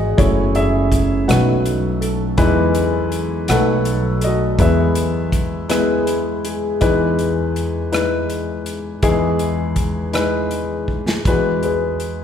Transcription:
Already playing: upright piano G#1 G#2 G#3 B3 D#4 F#4 B4 D#5 F#5, upright bass G#1, harp B3 G#4
0.17 upright piano F#1 F#2 A3 E4 F#4 C#5, upright bass F#1, harp C#4, kick, closed hi-hat
0.54 harp E4, upright piano G#4 E5, closed hi-hat
0.92 kick, closed hi-hat
1.28 upright piano B1 B2 A3 D#4 F#4 A4 B4 F#5, upright bass B1, harp F#3, cross-stick, closed hi-hat
1.66 closed hi-hat
2.01 harp A4, closed hi-hat
2.38 upright piano E2 E3 G#3 D#4 E4 B4, upright bass E2, harp B3, kick, closed hi-hat
2.75 closed hi-hat
3.12 closed hi-hat
3.48 upright bass B1, upright piano B1 B2 A3 D#4 F#4 A4 B4 F#5, harp F#3, cross-stick, closed hi-hat
3.85 closed hi-hat
4.21 harp A4, upright piano D#5, closed hi-hat
4.26 upright piano F#4
4.59 upright piano E2 E3 G#3 B3 E4 B4 E5, upright bass E2, harp B3, kick, closed hi-hat
4.63 upright piano G#4
4.95 closed hi-hat
5.32 kick, closed hi-hat
5.69 upright piano G#3 B3 E4 B4, harp B3 G#4, cross-stick, closed hi-hat
6.07 closed hi-hat
6.45 harp G#4, closed hi-hat
6.81 upright piano E2 E3 G#3 D#4 E4 B4, upright bass E2, kick, closed hi-hat
7.19 closed hi-hat
7.56 closed hi-hat
7.92 upright piano G#3 D#4 E4 B4, cross-stick, closed hi-hat
8.30 closed hi-hat
8.66 closed hi-hat
9.03 upright piano E2 E3 G#3 D#4 E4 G#4, upright bass E2, kick, closed hi-hat
9.39 closed hi-hat
9.76 kick, closed hi-hat
10.13 upright piano G#3 D#4 E4 B4, cross-stick, closed hi-hat
10.51 closed hi-hat
10.88 kick
11.08 snare
11.25 upright bass E2, upright piano E2 E3 G#3 E4 F#4 B4, kick, closed hi-hat
11.63 upright piano G#4 B4, closed hi-hat
12.00 closed hi-hat

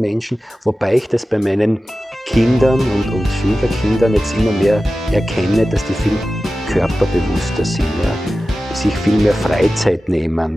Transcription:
0.50 closed hi-hat
0.97 closed hi-hat
1.42 closed hi-hat
1.87 lead electric guitar E5, closed hi-hat
2.12 lead electric guitar C5
2.33 upright bass A1, distorted electric guitar A2 E3 A3, kick, open hi-hat
2.57 upright bass A1, distorted electric guitar A2 E3, lead electric guitar C5, open hi-hat
2.79 upright bass C2, distorted electric guitar C3 G3 C4, snare, open hi-hat
2.84 lead electric guitar A4
3.02 upright bass A1, distorted electric guitar A2 E3, lead electric guitar G4, snare, open hi-hat
3.24 upright bass G1, distorted electric guitar G2 D3 G3, kick, open hi-hat
3.48 lead electric guitar G4, open hi-hat
3.70 upright bass B1, distorted electric guitar B2 F#3 B3, lead electric guitar A4, snare, open hi-hat
3.93 upright bass A1, distorted electric guitar A2 E3, open hi-hat
4.16 upright bass D2, distorted electric guitar D3 A3 D4, lead electric guitar C5, kick, open hi-hat
4.38 upright bass F2, distorted electric guitar F3 C4 F4, lead electric guitar D5, kick, open hi-hat
4.62 upright bass A1, distorted electric guitar A2 E3, lead electric guitar E5, snare, open hi-hat
4.85 upright bass E2, distorted electric guitar E3 B3 E4, kick, open hi-hat
5.07 upright bass A1, distorted electric guitar A2 E3, kick, open hi-hat
5.30 upright bass A1, distorted electric guitar A2 E3 A3, open hi-hat
5.53 upright bass A1, distorted electric guitar A2 E3, lead electric guitar E5, snare, open hi-hat
5.76 upright bass D2, distorted electric guitar D3 A3 D4, lead electric guitar C5, kick, open hi-hat
5.99 upright bass A1, distorted electric guitar A2 E3 A3, kick, open hi-hat
6.21 upright bass A1, distorted electric guitar A2 E3, lead electric guitar C5, open hi-hat
6.44 upright bass C2, distorted electric guitar C3 G3 C4, lead electric guitar A4, snare, open hi-hat
6.67 upright bass A1, distorted electric guitar A2 E3, lead electric guitar G4, open hi-hat
6.89 upright bass G1, distorted electric guitar G2 D3 G3, lead electric guitar G4, kick, open hi-hat
7.13 open hi-hat
7.34 upright bass B1, distorted electric guitar B2 F#3 B3, snare, open hi-hat
7.57 upright bass A1, distorted electric guitar A2 E3, open hi-hat
7.79 upright bass D2, distorted electric guitar D3 A3 D4, kick, open hi-hat
8.03 upright bass F2, distorted electric guitar F3 C4 F4, kick, open hi-hat
8.26 upright bass A1, distorted electric guitar A2 E3, snare, open hi-hat
8.49 upright bass C2, distorted electric guitar C3 G3 C4, kick, open hi-hat
8.72 snare
8.84 snare
8.94 upright bass F2, distorted electric guitar F3 C4 F4, snare
9.06 snare
9.17 upright bass A1, distorted electric guitar A2 E3 A3, snare
9.30 snare
9.41 snare
9.52 snare
9.62 upright bass A1, distorted electric guitar A2 E3 A3 C4 E4, lead electric guitar A4, snare, floor tom, china

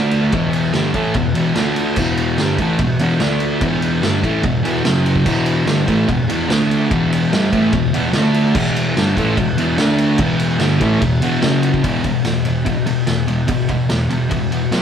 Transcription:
Already playing: distorted electric guitar D3 A3 D4
0.11 ride
0.31 distorted electric guitar E2 B2 E3, kick, ride
0.53 ride
0.73 distorted electric guitar G2 D3 G3, snare, ride
0.93 distorted electric guitar A2 E3 A3, kick, ride
1.14 distorted electric guitar E2 B2, kick, ride
1.34 distorted electric guitar E2 B2 E3, ride
1.55 distorted electric guitar D3 A3 D4, snare, ride
1.76 ride
1.96 distorted electric guitar E2 B2 E3, kick, crash
2.17 ride
2.38 distorted electric guitar G2 D3 G3, snare, ride
2.58 distorted electric guitar A2 E3 A3, kick, ride
2.79 distorted electric guitar E2 B2, kick, ride
2.99 distorted electric guitar E2 B2 E3, ride
3.20 distorted electric guitar D3 A3 D4, snare, ride
3.40 ride
3.60 distorted electric guitar E2 B2 E3, kick, ride
3.82 ride
4.02 distorted electric guitar G2 D3 G3, snare, ride
4.23 distorted electric guitar A2 E3 A3, kick, ride
4.43 distorted electric guitar E2 B2, kick, ride
4.63 distorted electric guitar E2 B2 E3, ride
4.84 distorted electric guitar F#2 C#3 F#3, snare, ride
5.06 ride
5.16 kick
5.25 distorted electric guitar E2 B2 E3, kick, crash
5.46 ride
5.65 distorted electric guitar G2 D3 G3, snare, ride
5.86 distorted electric guitar A2 E3 A3, kick, ride
6.08 distorted electric guitar E2 B2, kick, ride
6.28 distorted electric guitar E2 B2 E3, ride
6.49 distorted electric guitar D3 A3 D4, snare, ride
6.71 ride
6.89 distorted electric guitar E2 B2 E3, kick, ride
7.13 ride
7.31 distorted electric guitar G2 D3 G3, snare, ride
7.51 distorted electric guitar A2 E3 A3, kick, ride
7.73 distorted electric guitar E2 B2, kick, ride
7.93 distorted electric guitar E2 B2 E3, ride
8.13 distorted electric guitar D3 A3 D4, snare, ride
8.34 ride
8.54 distorted electric guitar E2 B2 E3, kick, crash
8.76 ride
8.96 distorted electric guitar G2 D3 G3, snare, ride
9.17 distorted electric guitar A2 E3 A3, kick, ride
9.37 distorted electric guitar E2 B2, kick, ride
9.58 distorted electric guitar E2 B2 E3, ride
9.78 distorted electric guitar D3 A3 D4, snare, ride
9.98 ride
10.18 distorted electric guitar E2 B2 E3, kick, ride
10.40 ride
10.59 distorted electric guitar G2 D3 G3, snare, ride
10.80 distorted electric guitar A2 E3 A3, kick, ride
11.01 distorted electric guitar E2 B2, kick, ride
11.21 distorted electric guitar E2 B2 E3, ride
11.42 distorted electric guitar F#2 C#3 F#3, snare, ride
11.63 ride
11.74 kick
11.83 distorted electric guitar E2 B2 E3, kick, ride
12.04 distorted electric guitar E2 B2, kick, ride
12.25 distorted electric guitar E2 B2, snare, ride
12.45 distorted electric guitar E2 B2, ride
12.65 distorted electric guitar E2 B2, kick, ride
12.87 distorted electric guitar E2 B2, ride
13.07 distorted electric guitar E2 B2, snare, ride
13.27 distorted electric guitar E2 B2, ride
13.47 distorted electric guitar E2 B2, kick, ride
13.68 distorted electric guitar E2 B2, kick, ride
13.89 distorted electric guitar E2 B2, snare, ride
14.09 distorted electric guitar E2 B2, ride
14.29 distorted electric guitar E2 B2, kick, ride
14.51 distorted electric guitar E2 B2, ride
14.72 distorted electric guitar B2 F#3 B3, snare, ride

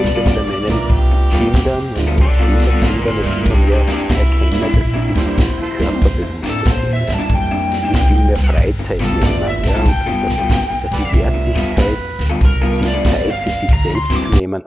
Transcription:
Already playing: lead electric guitar D5
0.04 upright bass B1, snare, ride
0.15 clean electric guitar G3 B3 F4 A4
0.26 upright bass B1, kick, snare, ride
0.47 muted clean electric guitar stroke
0.67 upright bass B1, grand piano A3 B3 D4 F4, harmonica A#4, snare, ride
0.90 upright bass C2, harmonica G4, kick, ride
1.11 muted clean electric guitar stroke
1.31 upright bass E2, clean electric guitar G3 B3 F4 A4, snare, ride
1.54 upright bass F2, muted clean electric guitar stroke, kick, snare, ride
1.95 upright bass D2, grand piano A3 B3 D4 F4, snare, ride
2.07 clean electric guitar G3 B3 F4 A4
2.18 upright bass C2, lead electric guitar A4 D5, muted clean electric guitar stroke, kick, ride
2.39 clean electric guitar G3 B3 F4 A4, lead electric guitar A4
2.44 lead electric guitar D5
2.60 snare, ride
2.65 lead electric guitar A4 D5
2.71 clean electric guitar G3 B3 F4 A4
2.81 upright bass G1, kick, snare, ride
2.86 lead electric guitar F4 A#4
3.03 muted clean electric guitar stroke
3.07 lead electric guitar F4 A#4
3.23 upright bass G1, grand piano G3 A#3 D4 E4, snare, ride
3.28 lead electric guitar F4 A#4
3.45 upright bass C2, kick, ride
3.50 lead electric guitar D4 G4
3.67 muted clean electric guitar stroke
3.72 lead electric guitar D4 G4
3.87 upright bass F2, clean electric guitar C3 A#3 D4 E4, snare, ride
3.92 lead electric guitar D4 G4
4.09 upright bass C2, muted clean electric guitar stroke, kick, snare, ride
4.14 lead electric guitar E4
4.51 upright bass E2, grand piano G3 A#3 D4 E4, snare, ride
4.62 clean electric guitar C3 A#3 D4 E4
4.73 upright bass A#1, muted clean electric guitar stroke, kick, ride
4.93 clean electric guitar C3 A#3 D4 E4
5.15 upright bass E2, grand piano G3 A#3 D4 G4, harmonica F4 A4 C5, snare, ride
5.25 clean electric guitar C3 A#3 D4 E4
5.38 upright bass E2, kick, snare, ride
5.58 harmonica F4 A4 C5, muted clean electric guitar stroke
5.79 upright bass E2, grand piano G3 A#3 D4 E4, snare, ride
6.02 upright bass F2, kick, snare, ride
6.22 muted clean electric guitar stroke
6.43 upright bass A2, clean electric guitar C3 A#3 D4 E4, snare, ride
6.49 lead electric guitar A4
6.66 upright bass A#2, muted clean electric guitar stroke, kick, snare, ride
6.71 lead electric guitar C5
6.93 lead electric guitar E5
7.07 upright bass G2, snare, ride
7.14 lead electric guitar A5
7.19 clean electric guitar C3 A#3 D4 E4
7.30 upright bass F2, grand piano G3 A#3 D4 E4, muted clean electric guitar stroke, kick, ride
7.35 lead electric guitar G5
7.51 clean electric guitar C3 A#3 D4 E4
7.72 snare, ride
7.83 clean electric guitar C3 A#3 D4 E4
7.94 upright bass C2, kick, snare, ride
8.15 muted clean electric guitar stroke
8.35 upright bass C2, snare, ride
8.58 upright bass G1, kick, ride
8.79 muted clean electric guitar stroke
8.99 upright bass C2, clean electric guitar G3 B3 F4 A4, snare, ride
9.04 lead electric guitar A4
9.21 upright bass G1, grand piano A3 B3 D4 F4, muted clean electric guitar stroke, kick, snare, ride
9.26 lead electric guitar D5
9.48 lead electric guitar E5
9.63 upright bass B1, snare, ride
9.68 lead electric guitar A5
9.75 clean electric guitar G3 B3 F4 A4
9.86 upright bass F1, lead electric guitar G5, muted clean electric guitar stroke, kick, snare, ride
10.06 clean electric guitar G3 B3 F4 A4
10.28 upright bass B1, snare, ride
10.38 clean electric guitar G3 B3 F4 A4
10.49 upright bass B1, kick, snare, ride
10.70 muted clean electric guitar stroke
10.91 upright bass B1, harmonica A4 B4 D5, snare, ride
11.13 upright bass C2, grand piano A3 B3 D4 F4, harmonica E5, kick, ride
11.34 muted clean electric guitar stroke
11.55 upright bass E2, clean electric guitar G3 B3 F4 A4, snare, ride
11.77 upright bass F2, harmonica B4, muted clean electric guitar stroke, kick, snare, ride
12.19 upright bass D2, snare, ride
12.29 clean electric guitar G3 B3 F4 A4
12.41 upright bass C2, muted clean electric guitar stroke, kick, ride
12.45 lead electric guitar A#4
12.62 clean electric guitar G3 B3 F4 A4
12.82 grand piano A3 B3 D4 F4, snare, ride
12.88 lead electric guitar D5
12.94 clean electric guitar G3 B3 F4 A4
13.05 upright bass G1, kick, snare, ride
13.26 muted clean electric guitar stroke
13.31 lead electric guitar F5
13.47 upright bass G1, snare, ride
13.69 upright bass D2, kick, ride
13.73 lead electric guitar A#5
13.90 muted clean electric guitar stroke
13.95 lead electric guitar C6
14.09 upright bass G2, clean electric guitar D3 F#3 C4 E4, snare, ride
14.16 lead electric guitar D6
14.32 upright bass D2, muted clean electric guitar stroke, kick, snare, ride

